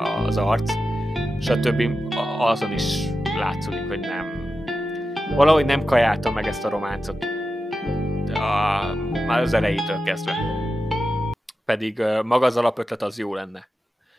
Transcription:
Already playing: tine electric piano E3 D4 G4 G#4 C5
0.06 clean electric guitar G4
0.15 tine electric piano A2 A3 D#4
0.20 fretless electric bass A1, tine electric piano G4 B4
0.28 tine electric piano C5
0.69 clean electric guitar A4
1.16 fretless electric bass G1, clean electric guitar F4
1.44 tine electric piano D3 A3 E4, clean electric guitar E4
1.48 fretless electric bass D2, tine electric piano F#4 C5
2.12 clean electric guitar F#4
2.62 clean electric guitar G4
2.71 tine electric piano F3 G3 D4 A4
2.76 fretless electric bass G1, tine electric piano A#3 C5
3.26 clean electric guitar A4
3.71 fretless electric bass F1, clean electric guitar F4
4.04 clean electric guitar E4
4.21 muted fretless electric bass stroke
4.35 fretless electric bass E1
4.68 clean electric guitar F4
5.17 clean electric guitar G4
5.27 tine electric piano G3 D4 F4 A4
5.31 fretless electric bass G1, tine electric piano A#4 D5
6.26 fretless electric bass F1, clean electric guitar A4
6.44 clean electric guitar G4
6.76 muted fretless electric bass stroke
6.91 fretless electric bass E1
7.22 clean electric guitar F4
7.73 clean electric guitar G4
7.82 tine electric piano G3 D4 F4 A4
7.87 fretless electric bass G1, tine electric piano A#3 C5
8.36 clean electric guitar A4
8.82 fretless electric bass F1, clean electric guitar F4
9.09 tine electric piano E3 D4 G5
9.14 fretless electric bass E1, clean electric guitar E4, tine electric piano G#4 C5
9.31 muted fretless electric bass stroke
9.46 fretless electric bass G#1
9.78 clean electric guitar G#4
10.28 clean electric guitar A4
10.36 tine electric piano A2 G3 D#4
10.41 fretless electric bass A1, tine electric piano G4 B4
10.49 tine electric piano C5
10.91 clean electric guitar A#4

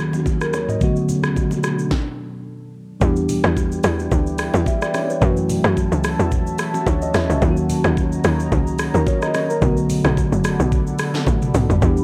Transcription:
Already playing: ambient pad D#2 D#3 C#4 F#4, tine electric piano D#3 F#3 A#3 C#4 F#4
0.13 low bongo, shaker
0.26 kick, high bongo, shaker
0.41 tine electric piano A#4, cross-stick, shaker
0.53 tine electric piano C#5, cross-stick, low bongo, shaker
0.69 tine electric piano D#5, mid tom, shaker
0.79 tine electric piano D3 F#3 A3 B3, kick, low conga, shaker
0.84 tine electric piano F#4
0.96 shaker
1.09 low conga, shaker
1.23 cross-stick, shaker
1.36 kick, high bongo, shaker
1.51 low bongo, shaker
1.63 cross-stick, high bongo, shaker
1.79 shaker
1.91 kick, snare
3.00 log drum bass E2, tine electric piano E3 G3 B3 D4, ambient pad E4 B4 D5 G5, kick, low conga, shaker
3.04 tine electric piano G4
3.16 shaker
3.29 open hi-hat, low conga, shaker
3.44 log drum bass E2, cross-stick, shaker
3.57 kick, high bongo, shaker
3.72 shaker
3.84 log drum bass E2, cross-stick, open hi-hat, shaker
3.99 high bongo, shaker
4.12 log drum bass D2, kick, low conga, shaker
4.27 shaker
4.38 cross-stick, open hi-hat, shaker
4.54 log drum bass E2, low bongo, shaker
4.66 tine electric piano E5, kick, high bongo, shaker
4.82 tine electric piano D5, cross-stick, shaker
4.94 tine electric piano C#5, cross-stick, open hi-hat, low bongo, shaker
5.10 tine electric piano B4, shaker
5.20 log drum bass F#2, tine electric piano E3 F#3 A3 C#4, ambient pad F#4 C#5 E5 A5, kick, low conga, shaker
5.24 tine electric piano F#4
5.37 shaker
5.49 open hi-hat, low conga, shaker
5.64 log drum bass F#2, cross-stick, shaker
5.77 kick, high bongo, shaker
5.92 log drum bass C#2, shaker
6.04 cross-stick, open hi-hat, shaker
6.19 log drum bass E2, high bongo, shaker
6.32 kick, low conga, shaker
6.47 shaker
6.58 cross-stick, open hi-hat, shaker
6.74 low bongo, shaker
6.86 log drum bass D2, tine electric piano C#5, kick, high bongo, shaker
7.02 tine electric piano D#5, shaker
7.14 log drum bass E2, tine electric piano E5, cross-stick, snare, open hi-hat, low bongo, shaker
7.30 log drum bass C#2, tine electric piano C#5, shaker
7.40 log drum bass D#2, tine electric piano D#3 F#3 A#3 C#4, ambient pad D#5 A#5, kick, low conga, shaker
7.45 tine electric piano F4
7.51 tine electric piano F#4
7.57 shaker
7.69 open hi-hat, low conga, shaker
7.84 log drum bass D#2, cross-stick, shaker
7.97 kick, high bongo, shaker
8.12 shaker
8.24 log drum bass D#2, cross-stick, open hi-hat, shaker
8.40 high bongo, shaker
8.52 log drum bass C#2, kick, low conga, shaker
8.67 shaker
8.79 cross-stick, open hi-hat, shaker
8.94 log drum bass D#2, tine electric piano A#4, low bongo, shaker
9.07 tine electric piano C#5, kick, high bongo, shaker
9.22 tine electric piano D#5, cross-stick, shaker
9.34 tine electric piano C#5, cross-stick, open hi-hat, low bongo, shaker
9.50 tine electric piano A#4, shaker
9.60 log drum bass B1, tine electric piano D3 F#3 A3 B3, ambient pad A4 D5 F#5 B5, kick, low conga, shaker
9.65 tine electric piano F#4
9.77 shaker
9.89 open hi-hat, low conga, shaker
10.04 log drum bass B1, cross-stick, shaker
10.17 kick, high bongo, shaker
10.32 log drum bass F#1, shaker
10.44 cross-stick, open hi-hat, shaker
10.60 log drum bass B1, high bongo, shaker
10.72 kick, low conga, shaker
10.87 shaker
10.99 cross-stick, open hi-hat, shaker
11.14 snare, low bongo, shaker
11.26 log drum bass A1, kick, high tom, high bongo, shaker
11.42 mid tom, shaker
11.54 log drum bass B1, mid tom, open hi-hat, low bongo, shaker
11.70 log drum bass G1, floor tom, shaker
11.81 log drum bass E2, tine electric piano E3 G3 B3 D4, kick, low conga, shaker
11.85 tine electric piano G4
11.97 shaker

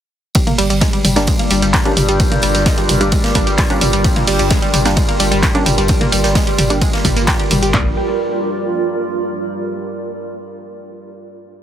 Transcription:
0.35 synth drone G2 G3, synth arpeggio sound G3, ambient pad F4, kick, closed hi-hat, ride, tambourine
0.47 synth arpeggio sound A#3, closed hi-hat, mid tom
0.58 sub bass G1, synth arpeggio sound G3, open hi-hat, tambourine
0.67 sub bass G1, synth arpeggio sound G3, ambient pad D5, closed hi-hat, tambourine
0.81 synth arpeggio sound G#3, kick, snare, closed hi-hat, ride, tambourine
0.93 synth arpeggio sound G3, closed hi-hat
1.05 sub bass G1, synth arpeggio sound G3, open hi-hat, mid tom, tambourine
1.13 sub bass G1, synth stab G3 A#3 D4, synth arpeggio sound G3, ambient pad A#4, snare, closed hi-hat, tambourine
1.27 synth arpeggio sound G#3, kick, closed hi-hat, ride, tambourine
1.39 synth arpeggio sound A#3, closed hi-hat
1.50 sub bass G1, synth arpeggio sound G3, open hi-hat, tambourine
1.62 sub bass G1, synth arpeggio sound G3, closed hi-hat, tambourine
1.74 synth arpeggio sound G3, kick, snare, clap, closed hi-hat, ride, tambourine
1.85 synth stab G3 A#3 D4, synth arpeggio sound C#4, closed hi-hat
1.97 sub bass G1, synth arpeggio sound G3, open hi-hat, mid tom, tambourine
2.09 sub bass G1, synth arpeggio sound G3, closed hi-hat, tambourine
2.20 synth arpeggio sound G3, kick, closed hi-hat, ride, tambourine
2.32 synth arpeggio sound A#3, closed hi-hat, mid tom
2.42 sub bass G1, synth arpeggio sound G3, open hi-hat, tambourine
2.55 sub bass G1, synth arpeggio sound G3, snare, closed hi-hat, tambourine
2.66 synth arpeggio sound G#3, kick, snare, closed hi-hat, ride, tambourine
2.78 synth arpeggio sound G3, closed hi-hat
2.89 sub bass G1, synth arpeggio sound G3, open hi-hat, mid tom, tambourine
3.01 sub bass G1, synth stab G3 A#3 D4, synth arpeggio sound G3, closed hi-hat, tambourine
3.12 synth arpeggio sound G#3, kick, closed hi-hat, ride, tambourine
3.24 synth arpeggio sound A#3, snare, closed hi-hat
3.35 sub bass G1, synth arpeggio sound G3, synth stab G3 A#3 D4, kick, open hi-hat, tambourine
3.47 sub bass G1, synth arpeggio sound G3, closed hi-hat, tambourine
3.58 synth arpeggio sound G3, kick, snare, clap, open hi-hat, ride, tambourine
3.70 synth stab G3 A#3 D4, synth arpeggio sound C#4, closed hi-hat
3.81 sub bass G1, synth arpeggio sound G3, open hi-hat, mid tom, tambourine
3.93 sub bass G1, synth arpeggio sound G3, closed hi-hat, tambourine
4.04 synth arpeggio sound G3, kick, closed hi-hat, ride, tambourine
4.16 synth arpeggio sound A#3, closed hi-hat, mid tom
4.27 sub bass G1, synth arpeggio sound G3, open hi-hat, tambourine
4.39 sub bass G1, synth arpeggio sound G3, closed hi-hat, tambourine
4.50 synth arpeggio sound G#3, kick, snare, closed hi-hat, ride, tambourine
4.62 synth arpeggio sound G3, closed hi-hat
4.74 sub bass G1, synth arpeggio sound G3, open hi-hat, mid tom, tambourine
4.85 sub bass G1, synth arpeggio sound G3, synth stab G3 A#3 D4, snare, closed hi-hat, tambourine
4.96 synth arpeggio sound G#3, kick, closed hi-hat, ride, tambourine
5.08 synth arpeggio sound A#3, closed hi-hat
5.20 sub bass G1, synth arpeggio sound G3, open hi-hat, tambourine
5.32 sub bass G1, synth arpeggio sound G3, closed hi-hat, tambourine
5.43 kick, snare, clap, closed hi-hat, ride, tambourine
5.54 synth stab G3 A#3 D4, synth arpeggio sound C#4, closed hi-hat
5.66 sub bass G1, synth arpeggio sound G3, open hi-hat, mid tom, tambourine
5.78 sub bass G1, synth arpeggio sound G3, closed hi-hat, tambourine
5.88 synth arpeggio sound G3, kick, closed hi-hat, ride, tambourine
6.01 synth arpeggio sound A#3, closed hi-hat, mid tom
6.12 sub bass G1, synth arpeggio sound G3, open hi-hat, tambourine
6.24 sub bass G1, synth arpeggio sound G3, snare, closed hi-hat, tambourine
6.35 synth arpeggio sound G#3, kick, snare, closed hi-hat, ride, tambourine
6.47 synth arpeggio sound G3, closed hi-hat
6.58 sub bass G1, synth arpeggio sound G3, open hi-hat, mid tom, tambourine
6.70 sub bass G1, synth stab G3 A#3 D4, synth arpeggio sound G3, closed hi-hat, tambourine
6.81 synth arpeggio sound G#3, kick, closed hi-hat, ride, tambourine
6.93 synth arpeggio sound A#3, snare, closed hi-hat
7.05 sub bass G1, synth arpeggio sound G3, kick, open hi-hat, mid tom, tambourine
7.16 sub bass G1, synth arpeggio sound A#3, closed hi-hat, tambourine
7.27 synth arpeggio sound G4, kick, snare, clap, open hi-hat, ride, tambourine
7.39 synth arpeggio sound G4, closed hi-hat
7.51 sub bass G1, synth arpeggio sound G3, open hi-hat, mid tom, tambourine
7.62 sub bass G1, synth arpeggio sound G4, closed hi-hat, tambourine
7.74 sub bass G1, synth stab G3 A#3 D4, synth arpeggio sound G3, ambient pad F4, kick, clap, floor tom
7.81 ambient pad A#4
7.88 ambient pad D5

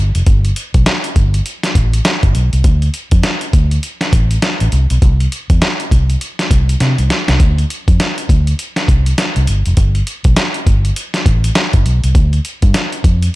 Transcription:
Already playing: fingered electric bass G1
0.15 fingered electric bass F1, closed hi-hat
0.26 fingered electric bass G1, kick, closed hi-hat
0.45 closed hi-hat
0.56 closed hi-hat
0.74 fingered electric bass B1, kick, closed hi-hat
0.86 snare, closed hi-hat
1.04 closed hi-hat
1.16 fingered electric bass G1, kick, closed hi-hat
1.34 closed hi-hat
1.46 closed hi-hat
1.63 snare, closed hi-hat
1.75 fingered electric bass A1, kick, closed hi-hat
1.93 closed hi-hat
2.05 snare, closed hi-hat
2.23 fingered electric bass G1, kick, closed hi-hat
2.35 fingered electric bass B1, closed hi-hat
2.53 fingered electric bass C2, closed hi-hat
2.64 fingered electric bass D2, kick, closed hi-hat
2.82 closed hi-hat
2.94 closed hi-hat
3.11 fingered electric bass F2, kick, closed hi-hat
3.23 snare, closed hi-hat
3.41 closed hi-hat
3.53 fingered electric bass D2, kick, closed hi-hat
3.71 closed hi-hat
3.83 closed hi-hat
4.01 snare, closed hi-hat
4.13 fingered electric bass A1, kick, closed hi-hat
4.31 closed hi-hat
4.42 snare, closed hi-hat
4.60 fingered electric bass A1, closed hi-hat
4.72 fingered electric bass C2, closed hi-hat
4.90 fingered electric bass B1, closed hi-hat
5.02 fingered electric bass C2, kick, closed hi-hat
5.20 closed hi-hat
5.32 closed hi-hat
5.50 fingered electric bass E2, kick, closed hi-hat
5.62 snare, closed hi-hat
5.80 closed hi-hat
5.91 fingered electric bass C2, kick, closed hi-hat
6.10 closed hi-hat
6.21 closed hi-hat
6.39 snare, closed hi-hat
6.51 fingered electric bass C2, kick, closed hi-hat
6.69 closed hi-hat
6.80 fingered electric bass C3, snare, closed hi-hat
6.98 fingered electric bass C2, closed hi-hat
7.10 snare, closed hi-hat
7.28 fingered electric bass C2, snare, closed hi-hat
7.40 fingered electric bass D2, kick, closed hi-hat
7.58 closed hi-hat
7.70 closed hi-hat
7.88 fingered electric bass F2, kick, closed hi-hat
8.00 snare, closed hi-hat
8.18 closed hi-hat
8.29 fingered electric bass D2, kick, closed hi-hat
8.47 closed hi-hat
8.59 closed hi-hat
8.76 snare, closed hi-hat
8.88 fingered electric bass C2, kick, closed hi-hat
9.06 closed hi-hat
9.18 snare, closed hi-hat
9.36 fingered electric bass C2, closed hi-hat
9.47 fingered electric bass G1, closed hi-hat
9.66 fingered electric bass F1, closed hi-hat
9.77 fingered electric bass G1, kick, closed hi-hat
9.95 closed hi-hat
10.07 closed hi-hat
10.24 fingered electric bass B1, kick, closed hi-hat
10.36 snare, closed hi-hat
10.54 closed hi-hat
10.67 fingered electric bass G1, kick, closed hi-hat
10.85 closed hi-hat
10.96 closed hi-hat
11.14 snare, closed hi-hat
11.26 fingered electric bass A1, kick, closed hi-hat
11.44 closed hi-hat
11.55 snare, closed hi-hat
11.73 fingered electric bass G1, kick, closed hi-hat
11.86 fingered electric bass B1, closed hi-hat
12.04 fingered electric bass C2, closed hi-hat
12.15 fingered electric bass D2, kick, closed hi-hat
12.33 closed hi-hat
12.45 closed hi-hat
12.62 fingered electric bass G2, kick, closed hi-hat
12.74 snare, closed hi-hat
12.92 closed hi-hat
13.04 fingered electric bass F2, kick, closed hi-hat
13.22 closed hi-hat

